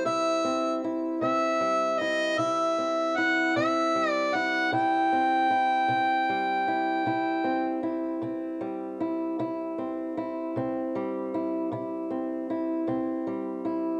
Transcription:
0.00 1.60 G3 medium
0.00 0.44 C4 medium
0.05 0.75 C3 medium
0.05 0.84 E4 medium
0.05 0.79 E5 medium
0.44 1.22 C4 medium
0.84 2.01 E4 medium
1.21 1.92 C3 medium
1.21 2.78 C4 medium
1.21 2.01 E5 medium
1.61 3.95 G3 medium
2.00 2.38 E4 medium
2.00 2.40 D#5 medium
2.38 3.08 C3 medium
2.38 3.18 E4 medium
2.38 3.19 E5 medium
2.78 3.56 C4 medium
3.17 4.35 E4 medium
3.17 3.56 F#5 medium
3.56 4.26 C3 medium
3.56 5.12 C4 medium
3.56 4.10 E5 medium
3.95 6.29 G3 medium
4.10 4.36 D5 medium
4.35 4.72 E4 medium
4.35 4.72 F#5 loud
4.72 5.42 C3 medium
4.72 5.50 E4 medium
4.72 7.80 G5 loud
5.12 5.89 C4 medium
5.50 6.67 E4 medium
5.88 6.58 C3 medium
5.88 7.44 C4 medium
6.29 8.60 G3 medium
6.68 7.06 E4 medium
7.06 7.75 C3 medium
7.06 7.82 E4 medium
7.44 8.22 C4 medium
7.83 8.99 E4 medium
8.22 8.92 C3 medium
8.22 9.78 C4 medium
8.61 10.94 G3 medium
9.00 9.38 E4 medium
9.39 10.09 C3 medium
9.39 10.16 E4 medium
9.78 10.57 C4 medium
10.17 11.33 E4 medium
10.56 11.25 C3 medium
10.56 12.10 C4 medium
10.95 13.26 G3 medium
11.34 11.71 E4 medium
11.72 12.41 C3 medium
11.72 12.49 E4 medium
12.10 12.87 C4 medium
12.50 13.64 E4 medium
12.87 13.57 C3 medium
12.87 14.00 C4 medium
13.27 14.00 G3 medium
13.65 14.00 E4 medium

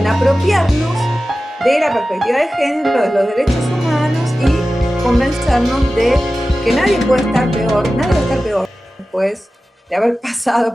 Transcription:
0.00 0.66 F#2 medium
0.00 0.64 F3 soft
0.00 0.65 F#3 soft
0.00 0.65 C#4 medium
0.00 0.67 C#4 medium
0.00 0.67 D#4 medium
0.00 0.67 F4 medium
0.00 0.67 A#4 medium
0.00 0.10 G#5 medium
0.06 0.10 A5 medium
0.06 ride medium
0.11 0.98 A#5 medium
0.40 snare soft
0.40 ride medium
0.69 1.16 A#2 medium
0.69 1.17 C#4 medium
0.69 1.17 F4 medium
0.69 1.17 G#4 medium
0.69 1.16 C5 medium
0.69 kick loud
0.69 crash medium
0.69 ride medium
0.95 0.99 A5 medium
1.00 1.29 A#5 medium
1.29 1.59 G#5 medium
1.61 1.90 F5 medium
1.86 1.90 A5 medium
1.91 2.21 A#5 medium
2.21 2.51 G#5 loud
2.52 2.83 F5 medium
2.85 3.77 G#4 medium
2.85 3.78 F5 medium
3.46 4.44 B2 medium
3.46 4.42 D#3 soft
3.46 4.43 A3 soft
3.46 4.40 C#4 medium
3.46 4.47 D#4 medium
3.46 4.47 F#4 medium
3.46 4.47 A4 medium
3.46 4.47 C#5 medium
3.46 kick medium
3.46 snare loud
3.46 ride medium
3.81 ride medium
4.14 ride medium
4.42 7.97 C#4 medium
4.42 7.98 F4 medium
4.42 7.99 G#4 medium
4.46 8.00 A#1 loud
4.46 8.00 C#4 medium
4.46 8.00 F4 medium
4.46 8.00 G#4 medium
4.46 7.99 C5 medium
4.46 8.00 C5 medium
4.46 kick loud
4.46 crash medium
4.81 kick medium
4.81 crash soft
4.99 crash soft
5.15 kick medium
5.15 crash soft
5.31 crash soft
5.48 kick medium
5.48 crash soft
5.65 crash medium
5.82 kick medium
5.82 crash soft
5.99 crash soft
6.16 kick medium
6.16 crash medium
6.34 crash medium
6.50 kick medium
6.50 crash medium
6.70 snare medium
6.86 snare medium
7.01 high tom medium
7.18 high tom medium
7.36 mid tom loud
7.53 mid tom loud
7.69 mid tom medium
7.85 mid tom loud
8.02 floor tom loud
8.09 8.40 A#1 medium
8.09 8.38 C#4 medium
8.09 8.41 C#4 medium
8.09 8.39 F4 medium
8.09 8.41 F4 medium
8.09 8.41 G#4 medium
8.09 8.40 G#4 medium
8.09 8.41 C5 medium
8.09 8.40 C5 medium
8.09 kick loud
8.09 crash loud
8.14 snare loud

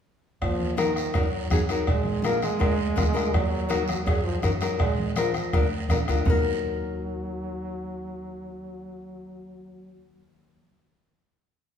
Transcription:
0.41 1.00 D#2 medium
0.41 0.79 F3 medium
0.41 bombo low medium
0.41 bombo rim medium
0.41 cowbell medium
0.41 high conga soft
0.41 long guiro medium
0.60 high conga medium
0.77 1.18 D#3 medium
0.77 0.90 D#4 medium
0.77 0.91 F#4 medium
0.77 0.91 A#4 medium
0.77 bombo rim medium
0.77 high conga loud
0.77 short guiro medium
0.96 bombo rim medium
0.96 short guiro medium
1.14 1.44 F#2 medium
1.14 1.51 F#3 medium
1.14 1.27 D#4 medium
1.14 1.27 F#4 medium
1.14 1.28 A#4 medium
1.14 bombo low medium
1.14 bombo rim medium
1.14 cowbell medium
1.14 high conga soft
1.14 long guiro medium
1.50 1.80 F#2 medium
1.50 1.90 F#3 medium
1.50 1.58 D#4 medium
1.50 1.58 F#4 medium
1.50 1.58 G#4 medium
1.50 bombo low medium
1.50 bombo rim medium
1.50 high conga medium
1.50 low timbale medium
1.50 short guiro medium
1.69 1.88 D#4 medium
1.69 1.88 F#4 medium
1.69 1.88 A#4 medium
1.69 bombo rim medium
1.69 short guiro medium
1.86 2.46 A#1 medium
1.86 2.28 G#3 loud
1.86 bombo low medium
1.86 bombo rim medium
1.86 cowbell medium
1.86 high conga soft
1.86 long guiro medium
2.04 high conga medium
2.22 2.43 A#3 loud
2.22 2.37 D4 medium
2.22 2.37 F4 medium
2.22 2.37 A#4 medium
2.22 bombo rim medium
2.22 high conga medium
2.22 short guiro medium
2.42 3.35 G#3 loud
2.42 bombo rim medium
2.42 high conga medium
2.42 short guiro medium
2.59 2.90 D2 medium
2.59 2.73 D4 medium
2.59 2.73 F4 medium
2.59 2.73 A#4 medium
2.59 bombo low medium
2.59 bombo rim medium
2.59 cowbell medium
2.59 high conga soft
2.59 long guiro medium
2.96 3.27 D2 medium
2.96 3.03 D4 medium
2.96 3.03 F4 medium
2.96 3.03 A#4 medium
2.96 bombo low medium
2.96 bombo rim medium
2.96 high conga medium
2.96 low conga medium
2.96 low timbale medium
2.96 short guiro medium
3.13 3.33 D4 medium
3.13 3.33 F4 medium
3.13 3.33 A#4 medium
3.13 bombo rim medium
3.13 short guiro medium
3.33 3.92 D#2 loud
3.33 4.05 F#3 loud
3.33 bombo low medium
3.33 bombo rim medium
3.33 cowbell loud
3.33 high conga soft
3.33 long guiro medium
3.69 3.82 D#4 medium
3.69 3.82 F#4 medium
3.69 3.83 A#4 loud
3.69 bombo rim medium
3.69 high conga medium
3.69 short guiro medium
3.88 bombo rim medium
3.88 high conga medium
3.88 short guiro medium
4.05 4.36 F#2 medium
4.05 4.23 F#3 medium
4.05 4.19 D#4 medium
4.05 4.20 F#4 medium
4.05 4.20 G#4 medium
4.05 bombo low medium
4.05 bombo rim medium
4.05 cowbell medium
4.05 high conga soft
4.05 long guiro medium
4.23 4.41 F3 medium
4.42 4.73 F#2 medium
4.42 4.59 F#3 medium
4.42 4.50 D#4 medium
4.42 4.50 F#4 medium
4.42 4.50 A#4 medium
4.42 bombo rim medium
4.42 high conga medium
4.42 short guiro medium
4.60 4.78 F#3 medium
4.60 4.80 D#4 medium
4.60 4.80 F#4 medium
4.60 4.80 A#4 medium
4.60 bombo rim medium
4.60 short guiro medium
4.79 5.38 A#1 medium
4.79 5.13 G#3 medium
4.79 bombo low medium
4.79 bombo rim medium
4.79 cowbell loud
4.79 high conga soft
4.79 long guiro medium
4.98 high conga medium
5.16 5.59 F3 medium
5.16 5.29 D4 medium
5.16 5.29 F4 medium
5.16 5.30 A#4 loud
5.16 bombo rim medium
5.16 high conga medium
5.16 short guiro medium
5.33 bombo rim medium
5.33 high conga medium
5.33 short guiro medium
5.53 5.82 D2 medium
5.53 5.66 D4 medium
5.53 5.66 F4 medium
5.53 5.66 A#4 medium
5.53 bombo low medium
5.53 bombo rim medium
5.53 cowbell medium
5.53 high conga soft
5.53 long guiro medium
5.89 6.06 A#1 medium
5.89 6.23 D3 medium
5.89 5.96 D4 medium
5.89 5.96 F4 medium
5.89 5.96 A#4 medium
5.89 bombo low medium
5.89 bombo rim medium
5.89 high conga medium
5.89 low conga medium
5.89 low timbale medium
5.89 short guiro medium
6.08 6.24 D2 medium
6.08 6.25 D4 medium
6.08 6.27 F4 medium
6.08 6.27 A#4 medium
6.08 bombo rim medium
6.08 short guiro medium
6.25 10.61 D#2 medium
6.25 9.93 F#3 medium
6.25 10.60 D#4 medium
6.25 10.62 F#4 medium
6.25 bombo low medium
6.25 low conga loud
6.25 low timbale medium
6.25 long guiro medium
6.30 10.64 A#4 medium

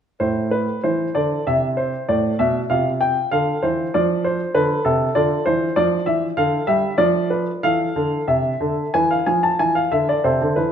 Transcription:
0.20 0.66 A2 soft
0.20 2.67 E4 soft
0.20 0.49 C5 soft
0.51 0.80 B4 soft
0.83 1.07 E3 soft
0.83 1.15 C5 soft
1.15 1.38 D3 soft
1.15 1.43 D5 soft
1.47 1.92 C3 soft
1.47 1.66 E5 soft
1.77 2.09 C5 soft
2.09 2.31 A2 soft
2.09 2.40 D5 soft
2.39 2.62 B2 soft
2.39 2.58 E5 soft
2.70 3.15 C3 soft
2.70 5.11 F4 soft
2.70 2.88 F5 soft
3.01 3.29 G5 soft
3.31 3.54 D3 soft
3.31 3.63 F5 medium
3.62 3.85 E3 soft
3.62 3.94 C5 soft
3.94 4.39 F3 soft
3.94 4.25 D5 medium
4.24 4.55 C5 soft
4.55 4.77 D3 soft
4.55 4.85 B4 medium
4.85 5.07 C3 soft
4.85 5.12 A4 soft
5.15 5.37 D3 soft
5.15 7.60 F4 soft
5.15 5.42 D5 medium
5.46 5.68 E3 soft
5.46 5.76 C5 medium
5.76 5.98 F3 soft
5.76 6.06 D5 medium
6.06 6.28 E3 soft
6.06 6.24 E5 soft
6.37 6.59 D3 soft
6.37 6.67 F5 medium
6.67 6.90 G3 soft
6.67 6.95 E5 medium
6.98 7.45 F3 soft
6.98 7.30 D5 medium
7.30 7.50 B4 soft
7.63 7.87 E3 soft
7.63 8.90 A4 soft
7.63 8.24 F5 medium
7.96 8.19 D3 soft
8.28 8.51 C3 soft
8.28 8.93 E5 soft
8.61 8.84 D3 soft
8.94 9.18 E3 soft
8.94 10.20 B4 soft
8.94 9.10 G#5 medium
9.11 9.26 F5 soft
9.26 9.50 F3 soft
9.26 9.43 G#5 soft
9.43 9.59 A5 soft
9.59 9.83 E3 soft
9.59 9.75 G#5 medium
9.75 9.91 F5 soft
9.92 10.15 D3 soft
9.92 10.08 E5 soft
10.09 10.25 D5 soft
10.24 10.40 C3 soft
10.24 10.71 A4 soft
10.24 10.56 C5 soft
10.42 10.56 D3 soft
10.56 10.71 E3 soft
10.56 10.71 B4 soft

